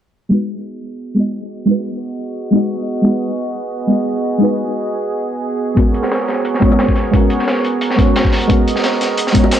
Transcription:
0.29 1.13 G#3 medium
0.29 1.14 B3 medium
0.29 5.73 B3 medium
0.29 1.15 D#4 medium
0.29 5.73 F#4 medium
0.29 1.16 F#4 medium
0.29 9.59 G#4 medium
0.29 5.73 D#5 medium
0.34 1.16 B4 medium
1.14 1.64 G#3 medium
1.14 1.65 B3 medium
1.14 1.66 D#4 medium
1.18 1.67 F#4 medium
1.18 1.68 D#5 medium
1.65 2.49 G#3 medium
1.65 2.51 B3 medium
1.65 2.51 D#4 medium
1.65 2.52 F#4 medium
1.71 2.53 B4 medium
2.51 3.00 G#3 medium
2.51 3.02 B3 medium
2.51 3.03 D#4 medium
2.51 3.03 F#4 medium
2.56 3.04 D#5 medium
3.02 3.86 G#3 medium
3.02 3.87 B3 medium
3.02 3.88 D#4 medium
3.06 3.88 F#4 medium
3.06 3.89 B4 medium
3.87 4.37 G#3 medium
3.87 4.38 B3 medium
3.87 4.39 D#4 medium
3.91 4.40 F#4 medium
3.91 4.40 D#5 medium
4.38 5.23 G#3 medium
4.38 5.23 B3 medium
4.38 5.24 D#4 medium
4.42 5.25 F#4 medium
4.42 5.25 B4 medium
5.74 6.59 G#3 medium
5.74 6.60 B3 medium
5.74 9.59 B3 medium
5.74 6.60 C#4 medium
5.74 9.59 F#4 medium
5.74 9.59 A#4 medium
5.74 8.47 C#5 medium
5.74 kick loud
5.74 closed hi-hat medium
5.78 6.61 F#4 medium
5.78 6.62 A#4 medium
5.94 closed hi-hat medium
6.03 snare medium
6.12 snare loud
6.12 closed hi-hat medium
6.28 snare medium
6.28 closed hi-hat medium
6.45 closed hi-hat medium
6.54 snare soft
6.60 7.09 G#3 medium
6.60 7.11 B3 medium
6.60 7.12 C#4 medium
6.60 kick loud
6.60 closed hi-hat medium
6.60 high bongo medium
6.64 7.12 F#4 medium
6.64 7.13 C#5 medium
6.72 high bongo medium
6.79 snare loud
6.79 closed hi-hat medium
6.88 kick medium
6.96 snare soft
6.96 closed hi-hat medium
7.11 7.95 G#3 medium
7.11 7.96 B3 medium
7.11 7.97 C#4 medium
7.11 7.97 F#4 medium
7.11 kick loud
7.11 closed hi-hat medium
7.16 7.98 A#4 medium
7.30 closed hi-hat medium
7.39 snare soft
7.48 snare loud
7.48 closed hi-hat medium
7.65 closed hi-hat medium
7.81 closed hi-hat medium
7.91 snare medium
7.96 8.46 G#3 medium
7.96 8.47 B3 medium
7.96 8.48 C#4 medium
7.96 kick loud
7.96 closed hi-hat medium
8.00 8.49 F#4 medium
8.00 8.49 C#5 medium
8.16 snare loud
8.16 closed hi-hat medium
8.25 kick medium
8.32 snare soft
8.32 open hi-hat medium
8.42 closed hi-hat soft
8.47 9.31 G#3 medium
8.47 9.32 B3 medium
8.47 9.33 C#4 medium
8.47 9.34 F#4 medium
8.47 9.59 D#5 medium
8.47 kick loud
8.47 closed hi-hat medium
8.52 9.34 A#4 medium
8.68 closed hi-hat medium
8.76 snare medium
8.84 snare loud
8.84 closed hi-hat medium
9.01 snare soft
9.01 closed hi-hat medium
9.17 closed hi-hat medium
9.27 snare soft
9.32 9.59 G#3 medium
9.32 9.59 B3 medium
9.32 9.59 C#4 medium
9.32 kick medium
9.32 closed hi-hat medium
9.32 high bongo soft
9.36 9.59 F#4 medium
9.36 9.59 C#5 medium
9.44 high bongo medium
9.51 snare loud
9.51 closed hi-hat medium

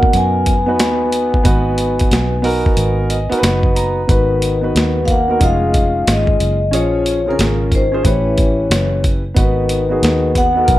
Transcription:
0.00 0.51 B2 medium
0.00 0.11 A#3 medium
0.00 0.51 D#4 medium
0.00 0.52 F#4 medium
0.00 0.52 A#4 medium
0.00 0.16 F#5 medium
0.00 muted fingered electric bass stroke soft
0.00 kick loud
0.13 0.79 F#2 loud
0.13 3.39 B3 loud
0.13 3.41 G#5 loud
0.13 closed hi-hat medium
0.46 kick medium
0.46 closed hi-hat medium
0.66 1.36 B3 medium
0.66 1.36 D#4 medium
0.66 1.37 F#4 medium
0.66 1.37 B4 medium
0.79 1.42 D#2 medium
0.79 snare loud
0.79 closed hi-hat loud
1.12 closed hi-hat medium
1.34 kick medium
1.44 2.08 G#1 medium
1.44 2.33 B3 medium
1.44 2.33 D#4 medium
1.44 2.34 F#4 medium
1.44 2.34 B4 loud
1.44 kick loud
1.44 closed hi-hat medium
1.78 closed hi-hat medium
1.99 kick medium
1.99 closed hi-hat medium
2.11 2.63 B1 medium
2.11 snare loud
2.11 closed hi-hat medium
2.42 3.14 B3 medium
2.42 3.15 D#4 medium
2.42 3.15 F#4 medium
2.42 3.16 A#4 loud
2.42 open hi-hat soft
2.66 muted fingered electric bass stroke soft
2.66 kick loud
2.77 3.29 G#1 loud
2.77 closed hi-hat medium
3.10 3.41 D#5 medium
3.10 closed hi-hat medium
3.29 3.99 B3 medium
3.29 4.00 D#4 medium
3.29 4.00 F#4 medium
3.29 3.36 A#4 medium
3.29 muted fingered electric bass stroke soft
3.29 closed hi-hat soft
3.39 4.04 B4 loud
3.43 4.06 F#1 loud
3.43 3.74 F#5 medium
3.43 snare loud
3.43 closed hi-hat loud
3.63 kick loud
3.75 4.06 A#5 medium
3.75 closed hi-hat medium
4.07 4.72 G#1 loud
4.07 5.00 D#3 medium
4.07 4.53 B3 medium
4.07 4.53 D#4 medium
4.07 4.54 F#4 medium
4.07 4.54 B4 medium
4.07 kick loud
4.07 closed hi-hat medium
4.11 5.07 B4 medium
4.42 closed hi-hat medium
4.61 5.15 B3 medium
4.61 5.16 D#4 medium
4.61 5.16 F#4 medium
4.61 5.17 B4 medium
4.75 5.38 D#2 medium
4.75 snare loud
4.75 closed hi-hat medium
5.03 5.08 G#3 medium
5.03 5.09 F5 medium
5.08 5.39 A#3 medium
5.08 5.40 F#5 loud
5.08 kick medium
5.08 closed hi-hat medium
5.28 5.40 B3 medium
5.28 5.39 D#4 medium
5.28 5.41 F#4 medium
5.28 5.41 A#4 medium
5.39 6.04 F1 loud
5.39 6.03 G#3 medium
5.39 6.56 C#4 medium
5.39 6.56 D#4 medium
5.39 6.57 F4 medium
5.39 6.57 G#4 medium
5.39 kick medium
5.39 closed hi-hat medium
5.44 6.10 F5 loud
5.74 kick medium
5.74 closed hi-hat medium
6.07 6.39 G#1 medium
6.07 6.69 G#3 medium
6.07 6.76 D#5 medium
6.07 snare loud
6.07 closed hi-hat loud
6.27 kick medium
6.40 6.73 F#1 medium
6.40 closed hi-hat medium
6.71 7.36 A#1 medium
6.71 7.25 F3 medium
6.71 7.17 C#4 medium
6.71 7.17 F4 medium
6.71 7.18 G#4 medium
6.71 7.18 C#5 medium
6.71 closed hi-hat medium
6.76 7.31 C#5 medium
7.06 closed hi-hat medium
7.26 7.69 C#3 medium
7.26 7.31 C4 medium
7.26 7.80 F4 medium
7.26 7.80 G#4 medium
7.26 7.81 A#4 medium
7.31 7.83 C#4 medium
7.31 7.75 A#4 medium
7.39 8.02 G#1 medium
7.39 snare loud
7.39 closed hi-hat medium
7.72 8.03 D#3 medium
7.72 8.07 C5 medium
7.72 kick medium
7.72 closed hi-hat medium
7.92 8.02 C#4 medium
7.92 8.04 F4 medium
7.92 8.05 G#4 medium
7.92 8.05 C5 medium
8.03 8.67 A1 loud
8.03 9.00 E3 medium
8.03 9.20 C#4 medium
8.03 9.20 E4 medium
8.03 9.21 G4 medium
8.03 9.21 B4 medium
8.03 kick medium
8.03 closed hi-hat medium
8.08 9.01 C#5 medium
8.38 kick medium
8.38 closed hi-hat medium
8.70 9.33 F#1 medium
8.70 snare loud
8.70 closed hi-hat loud
9.04 kick medium
9.04 closed hi-hat medium
9.34 9.99 G#1 medium
9.34 10.32 D#3 medium
9.34 9.80 B3 medium
9.34 9.81 D#4 medium
9.34 9.81 F#4 medium
9.34 9.82 B4 medium
9.34 kick loud
9.34 closed hi-hat medium
9.39 10.40 B4 medium
9.69 closed hi-hat medium
9.89 10.43 B3 medium
9.89 10.43 D#4 medium
9.89 10.44 F#4 medium
9.89 10.44 G#4 medium
10.03 10.65 D#2 loud
10.03 snare loud
10.03 closed hi-hat medium
10.35 10.78 B3 loud
10.35 10.78 F#5 loud
10.35 kick medium
10.35 closed hi-hat medium
10.55 10.78 B3 medium
10.55 10.78 D#4 medium
10.55 10.78 F#4 medium
10.55 10.62 A4 medium
10.64 10.78 B1 medium
10.64 10.78 A#4 medium
10.64 kick medium
10.64 closed hi-hat medium

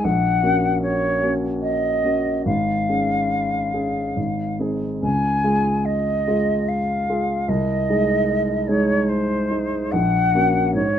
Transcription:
0.04 0.42 A#1 soft
0.04 0.81 F#5 medium
0.43 1.18 A#3 soft
0.43 1.18 C#4 soft
0.43 1.18 F#4 soft
0.82 1.33 C#5 medium
1.23 2.00 A#3 soft
1.23 2.00 C#4 soft
1.23 2.00 F#4 soft
1.61 2.42 D#5 medium
2.04 2.42 A#3 soft
2.04 2.43 C#4 soft
2.04 2.43 F#4 soft
2.45 2.88 G#1 soft
2.45 4.56 F5 medium
2.89 3.70 C#4 soft
2.89 3.70 G#4 soft
3.74 4.13 C#4 soft
3.74 4.13 G#4 soft
4.16 4.59 G#1 soft
4.59 4.99 C4 soft
4.59 4.99 D#4 soft
4.59 4.99 G#4 soft
5.02 5.43 C#2 soft
5.02 5.86 G#5 medium
5.44 6.23 G#3 soft
5.44 6.23 F4 soft
5.44 6.23 G#4 soft
5.85 6.70 D#5 medium
6.27 7.04 G#3 soft
6.27 7.04 F4 soft
6.27 7.04 G#4 soft
6.68 7.50 F5 soft
7.09 7.45 G#3 soft
7.09 7.45 F4 soft
7.09 7.45 G#4 soft
7.48 7.87 C2 soft
7.48 8.69 D#5 medium
7.89 8.65 G#3 soft
7.89 8.65 D#4 soft
7.89 8.65 G#4 soft
8.67 9.47 G#3 soft
8.67 9.47 D#4 soft
8.67 9.47 G#4 soft
8.67 9.10 C#5 medium
9.08 9.93 C5 medium
9.51 9.90 G#3 soft
9.51 9.90 D#4 soft
9.51 9.90 G#4 soft
9.91 10.33 A#1 soft
9.91 10.74 F#5 medium
10.35 10.71 A#3 soft
10.35 10.71 C#4 soft
10.35 10.72 F#4 soft
10.74 10.98 G#2 soft
10.74 10.98 C#5 medium

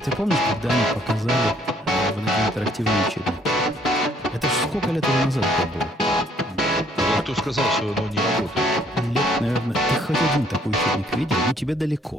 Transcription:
0.12 muted distorted electric guitar stroke soft
0.31 0.51 E3 medium
0.31 0.51 G#3 medium
0.31 0.51 C#4 medium
0.31 0.50 E4 medium
0.51 muted distorted electric guitar stroke soft
0.70 0.90 E3 medium
0.70 0.90 G#3 medium
0.70 0.90 C#4 medium
0.70 0.90 E4 medium
0.91 muted distorted electric guitar stroke soft
1.09 muted distorted electric guitar stroke soft
1.30 1.48 E3 medium
1.30 1.48 G#3 medium
1.30 1.49 C#4 medium
1.30 1.49 E4 medium
1.49 muted distorted electric guitar stroke soft
1.69 muted distorted electric guitar stroke soft
1.88 2.08 F#3 medium
1.88 2.07 A3 medium
1.88 2.07 C#4 medium
1.88 2.07 F#4 loud
2.08 muted distorted electric guitar stroke soft
2.27 2.47 F#3 medium
2.27 2.47 A3 medium
2.27 2.46 C#4 medium
2.27 2.46 F#4 medium
2.47 muted distorted electric guitar stroke soft
2.66 muted distorted electric guitar stroke soft
2.87 3.05 F#3 medium
2.87 3.05 A3 medium
2.87 3.05 C#4 medium
2.87 3.06 F#4 medium
3.06 muted distorted electric guitar stroke soft
3.26 muted distorted electric guitar stroke soft
3.46 3.65 D3 medium
3.46 3.66 B3 medium
3.46 3.65 D4 medium
3.46 3.65 F#4 medium
3.66 muted distorted electric guitar stroke soft
3.85 4.05 D3 medium
3.85 4.05 B3 medium
3.85 4.04 D4 medium
3.85 4.04 F#4 medium
4.05 muted distorted electric guitar stroke soft
4.25 muted distorted electric guitar stroke soft
4.44 4.62 D3 medium
4.44 4.62 B3 medium
4.44 4.63 D4 medium
4.44 4.62 F#4 medium
4.63 muted distorted electric guitar stroke soft
4.83 muted distorted electric guitar stroke soft
5.03 5.23 E3 medium
5.03 5.23 G#3 medium
5.03 5.22 B3 medium
5.03 5.22 G#4 medium
5.23 muted distorted electric guitar stroke soft
5.42 5.61 E3 medium
5.42 5.61 G#3 medium
5.42 5.61 B3 medium
5.42 5.60 G#4 medium
5.62 muted distorted electric guitar stroke soft
5.81 muted distorted electric guitar stroke soft
6.00 6.19 E3 medium
6.00 6.19 G#3 medium
6.00 6.20 B3 medium
6.00 6.20 G#4 medium
6.20 muted distorted electric guitar stroke soft
6.39 muted distorted electric guitar stroke soft
6.59 6.79 E3 medium
6.59 6.78 G#3 medium
6.59 6.78 C#4 medium
6.59 6.77 E4 medium
6.79 muted distorted electric guitar stroke medium
6.98 7.17 E3 medium
6.98 7.17 G#3 medium
6.98 7.17 C#4 medium
6.98 7.16 E4 medium
7.17 muted distorted electric guitar stroke medium
7.38 muted distorted electric guitar stroke soft
7.58 7.76 E3 medium
7.58 7.76 G#3 medium
7.58 7.77 C#4 medium
7.58 7.77 E4 medium
7.78 muted distorted electric guitar stroke soft
7.97 muted distorted electric guitar stroke soft
8.17 8.37 F#3 medium
8.17 8.37 A3 medium
8.17 8.37 C#4 medium
8.17 8.36 F#4 medium
8.38 muted distorted electric guitar stroke soft
8.57 8.76 F#3 medium
8.57 8.76 A3 medium
8.57 8.76 C#4 medium
8.57 8.76 F#4 medium
8.77 muted distorted electric guitar stroke soft
8.97 muted distorted electric guitar stroke soft
9.16 9.35 F#3 medium
9.16 9.35 A3 medium
9.16 9.36 C#4 medium
9.16 9.35 F#4 medium
9.36 muted distorted electric guitar stroke soft
9.56 muted distorted electric guitar stroke soft
9.75 9.94 D3 medium
9.75 9.95 B3 medium
9.75 9.95 D4 medium
9.75 9.94 F#4 medium
9.95 muted distorted electric guitar stroke medium
10.14 10.34 D3 medium
10.14 10.34 B3 medium
10.14 10.34 D4 medium
10.14 10.33 F#4 medium
10.35 muted distorted electric guitar stroke soft
10.55 muted distorted electric guitar stroke soft
10.74 10.92 D3 medium
10.74 10.92 B3 medium
10.74 10.92 D4 medium
10.74 10.93 F#4 medium
10.93 muted distorted electric guitar stroke soft
11.13 muted distorted electric guitar stroke soft
11.31 11.52 B2 medium
11.31 11.52 F#3 medium
11.31 11.52 B3 medium
11.31 11.52 D4 loud
11.31 11.52 F#4 medium

